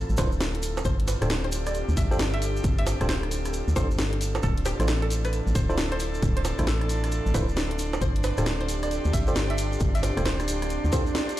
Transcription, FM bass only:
0.10 A1
0.18 D1
0.85 G1
1.22 D1
1.89 D2
1.97 G1
2.64 G1
3.01 D1
3.68 D2
3.76 G1
4.43 D1
4.80 A1
5.47 A1
5.55 D1
6.22 D1
6.59 A1
7.26 A1
7.34 D1
8.01 G1
8.38 D1
9.05 D2
9.13 G1
9.81 G1
10.17 D1
10.84 D2

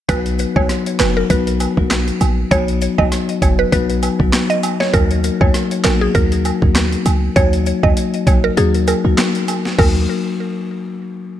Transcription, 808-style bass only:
0.09 B1
0.56 B1
1.00 F#1
1.30 B1
1.77 B1
2.21 A#1
2.51 B1
2.98 B1
3.42 F#1
3.72 B1
4.20 A#1
4.94 D#2
5.41 D#2
5.85 A#1
6.15 D#2
6.62 D#2
7.06 C#2
7.36 D#2
7.83 D#2
8.27 A#1
8.57 D#2
9.05 C#2
9.79 D#2

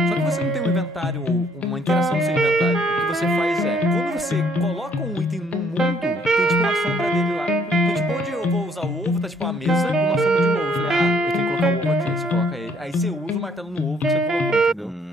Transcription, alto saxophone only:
Already playing: F4
0.19 D#4
0.32 C#4
1.89 C4
2.14 D#4
2.37 A#4
2.74 G#4
3.13 F4
3.61 D#4
3.86 F4
4.11 D#4
4.23 C#4
5.79 C4
6.02 D#4
6.26 A#4
6.64 G#4
6.99 F4
7.48 D#4
7.71 F4
7.95 D#4
8.09 C#4
9.69 C4
9.93 D#4
10.17 A#4
10.56 G#4
10.90 F4
11.39 F4
11.62 C#4
11.86 D#4
12.00 F4
14.04 D#4
14.29 F4
14.52 A#4

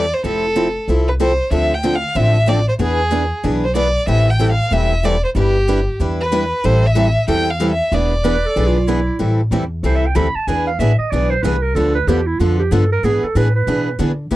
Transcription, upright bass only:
Already playing: E2
0.24 F1
0.88 C2
1.51 D2
2.15 A1
2.79 E2
3.44 B1
4.07 A1
4.71 E1
5.35 G1
6.00 E2
6.64 A1
7.28 E2
7.92 E1
8.56 B1
9.19 A1
9.51 E2
9.83 C2
10.16 D2
10.35 muted upright bass stroke
10.47 E2
10.79 A1
10.99 muted upright bass stroke
11.12 B1
11.43 C2
11.75 D2
12.07 E2
12.40 F2
12.71 G2
13.03 G#2
13.23 muted upright bass stroke
13.35 A2
13.67 B2
13.99 D3
14.31 C3

